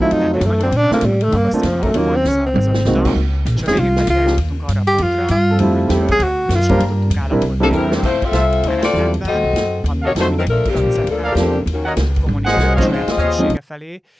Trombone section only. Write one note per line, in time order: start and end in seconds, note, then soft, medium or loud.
0.59 0.68 F3 medium
0.59 0.68 A#3 medium
0.59 0.67 D4 medium
0.59 0.68 A4 medium
1.81 1.90 F#3 medium
1.81 1.90 C#4 medium
1.81 1.91 D#4 medium
1.81 1.90 A#4 medium
3.03 3.12 F3 medium
3.03 3.12 C#4 medium
3.03 3.12 D#4 medium
3.03 3.12 C5 medium
4.25 4.33 F3 medium
4.25 4.34 C#4 medium
4.25 4.33 D#4 medium
4.25 4.33 G4 medium
5.49 5.88 F3 medium
5.49 5.88 C4 medium
5.49 5.88 A4 medium
6.68 7.09 G3 medium
6.68 7.09 D4 medium
6.68 7.08 F4 medium
6.68 7.09 A#4 loud
7.69 7.85 G3 medium
7.69 7.84 C4 medium
7.69 7.83 E4 medium
7.69 7.83 A#4 medium